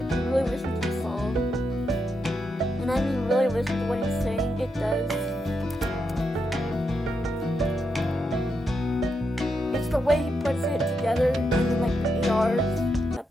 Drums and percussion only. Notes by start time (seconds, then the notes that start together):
0.11 kick, shaker
0.46 kick, shaker
0.83 finger snap, shaker
1.18 shaker
1.36 kick
1.54 kick, shaker
1.89 kick, shaker
2.08 shaker
2.25 finger snap, shaker
2.60 shaker
2.96 kick, shaker
3.31 shaker
3.50 shaker
3.67 finger snap, shaker
4.03 shaker
4.21 kick, shaker
4.39 kick, shaker
4.74 shaker
5.10 finger snap, shaker
5.46 shaker
5.81 kick, shaker
6.16 kick, shaker
6.52 finger snap, shaker
6.88 shaker
7.06 kick
7.24 kick, shaker
7.59 kick, shaker
7.78 shaker
7.95 finger snap, shaker
8.31 shaker
8.67 kick, shaker
9.02 kick, shaker
9.38 finger snap, shaker
9.74 shaker
9.92 kick
10.10 kick, snare
10.45 high tom
10.80 mid tom
10.98 mid tom
11.16 floor tom
11.34 floor tom
11.51 kick, crash
11.70 shaker
11.87 kick
12.06 shaker
12.22 snare, shaker
12.41 shaker
12.76 shaker
12.94 kick, shaker
13.13 shaker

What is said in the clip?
if you really listen to the song, and I mean really listen to what he's saying, it does. It's the way he puts it together, and then like the ERs at